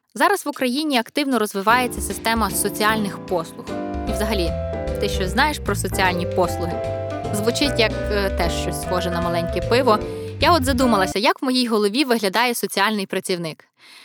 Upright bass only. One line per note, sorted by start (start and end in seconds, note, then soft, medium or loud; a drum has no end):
4.07 4.46 C2 medium
4.47 4.85 E2 medium
4.87 5.25 D2 medium
5.25 5.64 C2 medium
5.65 6.04 A1 medium
6.05 6.44 G1 medium
6.44 6.69 F1 medium
6.71 muted upright bass stroke soft
6.84 7.23 G1 medium
7.23 7.62 A1 medium
7.63 8.02 B1 medium
8.03 8.41 C2 medium
8.43 8.81 D2 medium
8.82 9.21 E2 medium
9.22 9.60 B2 medium
9.61 10.00 A2 medium
10.01 10.39 G2 medium
10.40 10.79 F2 medium
10.80 11.12 D2 medium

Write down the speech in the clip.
Зараз в Україні активно розвивається система соціальних послуг. І, взагалі, ти щось знаєш про соціальні послуги? Звучить як е, теж щось схоже на маленьке пиво. Я от задумалася, як в моїй голові виглядає соціальний працівник.